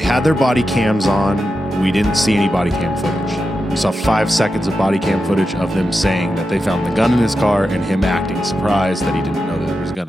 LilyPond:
<<
  \new Staff \with { instrumentName = "Clean electric guitar" } { \time 6/8 \key fis \minor \tempo 4. = 60 <fis a cis' gis'>8 <fis a cis' gis'>8 <fis a cis' gis'>8 <fis a cis' gis'>8 <fis a cis' gis'>8 <fis a cis' gis'>8 | <fis a cis' gis'>8 <fis a cis' gis'>8 <fis a cis' gis'>8 <fis a cis' gis'>8 <fis a cis' gis'>8 <fis a cis' gis'>8 | <e a cis' a'>8 <e a cis' a'>8 <e a cis' a'>8 <e a cis' a'>8 <e a cis' a'>8 <e a cis' a'>8 | <e a cis' a'>8 <e a cis' a'>8 <e a cis' a'>8 <e a cis' a'>8 <e a cis' a'>8 <e a cis' a'>8 |
<fis a cis' gis'>8 <fis a cis' gis'>8 <fis a cis' gis'>8 <fis a cis' gis'>8 <fis a cis' gis'>8 <fis a cis' gis'>8 | }
  \new Staff \with { instrumentName = "Clean electric guitar" } { \time 6/8 \key fis \minor <fis, cis fis a cis' gis'>8 <fis a cis' gis'>8 <fis a cis' gis'>8 <fis, cis fis a cis' gis'>8 <fis a cis' gis'>4 | <fis, cis fis a cis' gis'>8 <fis a cis' gis'>8 <fis a cis' gis'>8 <fis, cis fis a cis' gis'>8 <fis a cis' gis'>4 | <a, e a cis' a'>8 <a cis' a'>8 <e a cis' a'>8 <a, e a cis' a'>8 <e a cis' a'>4 | <a, e a cis' a'>8 <a cis' a'>8 <e a cis' a'>8 <a, e a cis' a'>8 <e a cis' a'>4 |
<fis, cis fis a cis' gis'>8 <fis a cis' gis'>8 <fis a cis' gis'>8 <fis, cis fis a cis' gis'>8 <fis a cis' gis'>4 | }
  \new Staff \with { instrumentName = "Picked electric bass" } { \clef bass \time 6/8 \key fis \minor fis,,8 r16 fis,,8 r16 cis,8 r16 fis,,8. | fis,,8 r16 e,,8. a,,8. gis,,8 r16 | a,,8 r16 a,,8 r16 e,8 r16 a,,8. | a,,8 r16 fis,,8. cis,8. gis,,8 r16 |
fis,,8 r16 fis,,8 r16 cis,8 r16 fis,,8. | }
  \new DrumStaff \with { instrumentName = "Drums" } \drummode { \time 6/8 <hh bd>8 hh8 hh8 <hh sn>8 hh8 hh8 | <hh bd>8 hh8 <hh bd>8 <hh sn>8 hh8 hh8 | <hh bd>8 hh8 hh8 <hh sn>8 hh8 hh8 | <hh bd>8 hh8 hh8 <hh sn>8 hh8 hh8 |
<hh bd>8 hh8 hh8 <hh sn>8 hh8 hh8 | }
>>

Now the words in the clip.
had their body cams on. We didn't see any body cam footage. We saw five seconds of body cam footage of them saying that they found the gun in his car and him acting surprised that he didn't know that there was a gun